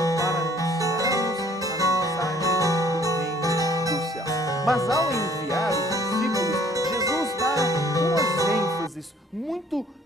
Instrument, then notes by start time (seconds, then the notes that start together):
harpsichord
Already playing: E3 B4 D#5
0.17 D#3 F#4 B4
0.58 E3
0.80 F#4 A4
0.98 F#3 B4
1.04 C5
1.11 G4 B4
1.38 G3
1.61 A4 C5
1.79 F#3 F#4 B4
2.02 E3
2.21 D#3
2.41 F#3 F#4 A4
2.60 E3 G4 B4
3.03 F#4 A4
3.42 E3 G4
3.49 A4
3.58 E4 G4
3.86 E5 G5
4.26 D#3 D#5 F#5
4.47 C#3
4.69 B2
4.90 C#3 C#5 E5
5.11 D#3 A4 D#5
5.50 E3
5.70 F#3 A4 C#5
5.90 G3 G4 B4
6.12 A3
6.33 G3 B4 D5
6.53 F#3
6.75 B4
6.84 C5
6.92 B4
7.00 C5
7.06 G4 B4
7.38 F#4 A4
7.56 E3 G4 B4
7.75 D3
7.95 E3
8.16 F#3 A4 C5
8.37 E3 G4 B4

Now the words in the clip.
para anunciarmos a mensagem do reino dos céus. Mas ao enviar os discípulos, Jesus dá duas ênfases muito